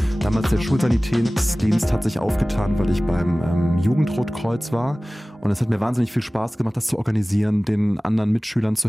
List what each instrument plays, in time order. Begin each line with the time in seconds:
Already playing: ambient pad D#3 G#3 F4
0.10 shekere
0.21 finger snap, kick, open hi-hat
0.32 acid bass C3, shekere
0.44 kick, clap, shekere
0.56 acid bass F3, shekere
0.67 acid bass F2, open hi-hat
0.79 acid bass F3, shekere
0.90 acid bass F2, kick, shekere
1.02 shekere
1.14 clap, open hi-hat
1.25 acid bass C3, open hi-hat, shekere
1.36 kick, clap, shekere
1.48 acid bass F3, shekere
1.59 acid bass F2, open hi-hat
1.71 acid bass F3, shekere
1.83 analog synth bass F1, acid bass F2, ambient pad D#3 G#3 F4, grand piano G#3 C4 D#4 F4, kick
2.29 analog synth bass F1, acid bass F2, grand piano G#3 C4 D#4 F4, kick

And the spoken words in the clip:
Damals der Schulsanitätsdienst hat sich aufgetan, weil ich beim ähm, Jugendrotkreuz war und es hat mir wahnsinnig viel Spaß gemacht, das zu organisieren, den anderen Mitschülern zu